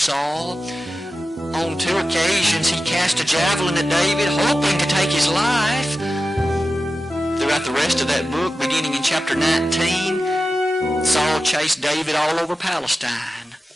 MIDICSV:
0, 0, Header, 1, 6, 480
1, 0, Start_track
1, 0, Tempo, 751880
1, 223, Time_signature, 4, 2, 24, 8
1, 4061, Tempo, 740741
1, 7422, End_track
2, 0, Start_track
2, 0, Title_t, "Trumpet section"
2, 0, Program_c, 0, 61
2, 227, Note_on_c, 0, 71, 50
2, 526, Note_off_c, 0, 71, 0
2, 555, Note_on_c, 0, 78, 57
2, 712, Note_off_c, 0, 78, 0
2, 713, Note_on_c, 0, 76, 59
2, 784, Note_off_c, 0, 76, 0
2, 874, Note_on_c, 0, 76, 61
2, 1020, Note_off_c, 0, 76, 0
2, 1029, Note_on_c, 0, 78, 58
2, 1100, Note_off_c, 0, 78, 0
2, 1190, Note_on_c, 0, 76, 66
2, 1522, Note_off_c, 0, 76, 0
2, 1546, Note_on_c, 0, 80, 65
2, 1665, Note_off_c, 0, 80, 0
2, 1667, Note_on_c, 0, 76, 59
2, 1814, Note_off_c, 0, 76, 0
2, 1822, Note_on_c, 0, 71, 57
2, 1894, Note_off_c, 0, 71, 0
2, 1981, Note_on_c, 0, 71, 54
2, 2053, Note_off_c, 0, 71, 0
2, 2140, Note_on_c, 0, 74, 74
2, 3794, Note_off_c, 0, 74, 0
2, 3819, Note_on_c, 0, 79, 82
2, 4513, Note_off_c, 0, 79, 0
2, 4539, Note_on_c, 0, 76, 76
2, 4875, Note_off_c, 0, 76, 0
2, 4901, Note_on_c, 0, 71, 63
2, 5013, Note_off_c, 0, 71, 0
2, 5023, Note_on_c, 0, 72, 70
2, 5477, Note_off_c, 0, 72, 0
2, 5504, Note_on_c, 0, 72, 77
2, 5652, Note_off_c, 0, 72, 0
2, 5661, Note_on_c, 0, 72, 72
2, 5811, Note_off_c, 0, 72, 0
2, 5819, Note_on_c, 0, 76, 78
2, 5892, Note_off_c, 0, 76, 0
2, 5984, Note_on_c, 0, 76, 78
2, 6318, Note_off_c, 0, 76, 0
2, 6350, Note_on_c, 0, 78, 80
2, 6458, Note_off_c, 0, 78, 0
2, 6467, Note_on_c, 0, 78, 104
2, 7422, Note_off_c, 0, 78, 0
2, 7422, End_track
3, 0, Start_track
3, 0, Title_t, "French horn section"
3, 0, Program_c, 1, 60
3, 232, Note_on_c, 1, 59, 62
3, 529, Note_off_c, 1, 59, 0
3, 556, Note_on_c, 1, 66, 67
3, 713, Note_off_c, 1, 66, 0
3, 717, Note_on_c, 1, 64, 69
3, 868, Note_off_c, 1, 64, 0
3, 875, Note_on_c, 1, 64, 64
3, 1020, Note_off_c, 1, 64, 0
3, 1036, Note_on_c, 1, 66, 73
3, 1180, Note_off_c, 1, 66, 0
3, 1181, Note_on_c, 1, 64, 71
3, 1517, Note_off_c, 1, 64, 0
3, 1560, Note_on_c, 1, 68, 77
3, 1610, Note_off_c, 1, 68, 0
3, 1678, Note_on_c, 1, 64, 77
3, 1820, Note_off_c, 1, 64, 0
3, 1825, Note_on_c, 1, 59, 71
3, 1970, Note_off_c, 1, 59, 0
3, 1978, Note_on_c, 1, 59, 67
3, 2050, Note_off_c, 1, 59, 0
3, 2129, Note_on_c, 1, 62, 86
3, 3789, Note_off_c, 1, 62, 0
3, 3828, Note_on_c, 1, 67, 95
3, 4542, Note_on_c, 1, 64, 90
3, 4544, Note_off_c, 1, 67, 0
3, 4877, Note_off_c, 1, 64, 0
3, 4918, Note_on_c, 1, 59, 86
3, 5022, Note_on_c, 1, 60, 75
3, 5030, Note_off_c, 1, 59, 0
3, 5496, Note_off_c, 1, 60, 0
3, 5503, Note_on_c, 1, 60, 85
3, 5647, Note_off_c, 1, 60, 0
3, 5655, Note_on_c, 1, 60, 87
3, 5808, Note_off_c, 1, 60, 0
3, 5818, Note_on_c, 1, 64, 97
3, 5969, Note_off_c, 1, 64, 0
3, 5977, Note_on_c, 1, 64, 98
3, 6314, Note_off_c, 1, 64, 0
3, 6341, Note_on_c, 1, 66, 95
3, 6395, Note_off_c, 1, 66, 0
3, 6458, Note_on_c, 1, 66, 107
3, 7422, Note_off_c, 1, 66, 0
3, 7422, End_track
4, 0, Start_track
4, 0, Title_t, "Trombone section"
4, 0, Program_c, 2, 61
4, 222, Note_on_c, 2, 47, 65
4, 524, Note_off_c, 2, 47, 0
4, 546, Note_on_c, 2, 54, 63
4, 697, Note_off_c, 2, 54, 0
4, 709, Note_on_c, 2, 52, 59
4, 781, Note_off_c, 2, 52, 0
4, 867, Note_on_c, 2, 52, 61
4, 1016, Note_off_c, 2, 52, 0
4, 1028, Note_on_c, 2, 54, 66
4, 1175, Note_off_c, 2, 54, 0
4, 1188, Note_on_c, 2, 52, 64
4, 1521, Note_off_c, 2, 52, 0
4, 1543, Note_on_c, 2, 56, 61
4, 1597, Note_off_c, 2, 56, 0
4, 1669, Note_on_c, 2, 52, 64
4, 1815, Note_off_c, 2, 52, 0
4, 1825, Note_on_c, 2, 47, 60
4, 1972, Note_off_c, 2, 47, 0
4, 1987, Note_on_c, 2, 47, 59
4, 2132, Note_off_c, 2, 47, 0
4, 2141, Note_on_c, 2, 50, 82
4, 3795, Note_off_c, 2, 50, 0
4, 3817, Note_on_c, 2, 55, 82
4, 4042, Note_off_c, 2, 55, 0
4, 4057, Note_on_c, 2, 52, 64
4, 4059, Note_on_c, 2, 60, 66
4, 4230, Note_off_c, 2, 52, 0
4, 4231, Note_off_c, 2, 60, 0
4, 5012, Note_on_c, 2, 60, 67
4, 5013, Note_on_c, 2, 52, 66
4, 5188, Note_off_c, 2, 52, 0
4, 5188, Note_off_c, 2, 60, 0
4, 5980, Note_on_c, 2, 56, 74
4, 5981, Note_on_c, 2, 52, 78
4, 6152, Note_off_c, 2, 56, 0
4, 6153, Note_off_c, 2, 52, 0
4, 6938, Note_on_c, 2, 54, 73
4, 6938, Note_on_c, 2, 59, 70
4, 7111, Note_off_c, 2, 54, 0
4, 7111, Note_off_c, 2, 59, 0
4, 7422, End_track
5, 0, Start_track
5, 0, Title_t, "Timpani"
5, 0, Program_c, 3, 47
5, 4064, Note_on_c, 3, 40, 69
5, 4757, Note_off_c, 3, 40, 0
5, 7422, End_track
6, 0, Start_track
6, 0, Title_t, "Tuba"
6, 0, Program_c, 4, 58
6, 225, Note_on_c, 4, 35, 58
6, 525, Note_off_c, 4, 35, 0
6, 547, Note_on_c, 4, 42, 63
6, 619, Note_off_c, 4, 42, 0
6, 709, Note_on_c, 4, 40, 50
6, 781, Note_off_c, 4, 40, 0
6, 870, Note_on_c, 4, 40, 68
6, 1017, Note_off_c, 4, 40, 0
6, 1029, Note_on_c, 4, 42, 64
6, 1176, Note_off_c, 4, 42, 0
6, 1188, Note_on_c, 4, 40, 65
6, 1521, Note_off_c, 4, 40, 0
6, 1546, Note_on_c, 4, 44, 62
6, 1657, Note_off_c, 4, 44, 0
6, 1664, Note_on_c, 4, 40, 71
6, 1812, Note_off_c, 4, 40, 0
6, 1822, Note_on_c, 4, 35, 59
6, 1970, Note_off_c, 4, 35, 0
6, 1982, Note_on_c, 4, 35, 56
6, 2054, Note_off_c, 4, 35, 0
6, 2140, Note_on_c, 4, 38, 73
6, 3821, Note_on_c, 4, 43, 74
6, 3831, Note_off_c, 4, 38, 0
6, 4057, Note_off_c, 4, 43, 0
6, 4060, Note_on_c, 4, 40, 71
6, 4460, Note_off_c, 4, 40, 0
6, 5018, Note_on_c, 4, 40, 81
6, 5420, Note_off_c, 4, 40, 0
6, 5981, Note_on_c, 4, 40, 88
6, 6382, Note_off_c, 4, 40, 0
6, 6941, Note_on_c, 4, 39, 86
6, 7341, Note_off_c, 4, 39, 0
6, 7422, End_track
0, 0, End_of_file